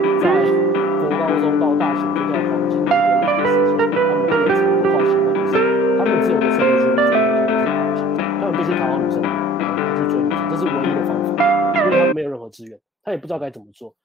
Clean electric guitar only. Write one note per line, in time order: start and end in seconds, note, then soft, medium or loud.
0.04 0.19 G2 medium
0.04 0.20 E3 medium
0.21 0.71 G2 medium
0.21 0.71 F3 medium
0.75 1.07 G2 medium
0.75 1.07 E3 medium
1.11 1.26 G2 medium
1.11 1.26 E3 medium
1.28 1.77 G2 medium
1.28 1.78 D3 medium
1.80 2.13 G2 medium
1.80 2.13 E3 medium
2.16 2.32 G2 medium
2.16 2.32 E3 medium
2.34 2.83 G2 medium
2.34 2.84 F3 medium
2.87 3.19 G2 medium
2.87 3.19 E3 medium
3.22 3.37 G2 medium
3.22 3.38 E3 medium
3.39 3.89 G2 medium
3.39 3.89 D3 medium
3.92 4.25 G2 medium
3.92 4.25 E3 medium
4.28 4.44 G2 medium
4.28 4.44 E3 medium
4.46 4.96 G2 medium
4.46 4.96 F3 medium
5.00 5.32 G2 medium
5.00 5.32 E3 medium
5.35 5.51 G2 medium
5.35 5.51 E3 medium
5.53 6.02 C3 medium
5.53 6.03 G3 medium
6.06 6.38 C3 medium
6.06 6.38 A3 medium
6.41 6.57 C3 medium
6.41 6.57 A3 medium
6.59 7.09 C3 medium
6.59 7.09 A#3 medium
7.12 7.44 C3 medium
7.12 7.45 A3 medium
7.48 7.64 C3 medium
7.48 7.64 A3 medium
7.66 8.15 G2 medium
7.66 8.16 D3 medium
8.19 8.51 G2 medium
8.19 8.51 E3 loud
8.53 8.70 G2 medium
8.53 8.70 E3 medium
8.71 9.21 G2 medium
8.71 9.21 F3 medium
9.23 9.56 G2 medium
9.23 9.57 E3 medium
9.60 9.76 G2 medium
9.60 9.76 E3 medium
9.77 10.27 G2 medium
9.77 10.28 D3 medium
10.31 10.63 G2 medium
10.31 10.63 E3 loud
10.66 10.82 G2 medium
10.66 10.82 E3 medium
10.84 11.34 G2 medium
10.84 11.34 F3 medium
11.38 11.70 G2 medium
11.38 11.70 E3 medium
11.74 11.89 G2 medium
11.74 11.89 E3 medium
11.91 12.13 C3 medium
11.91 12.13 G3 medium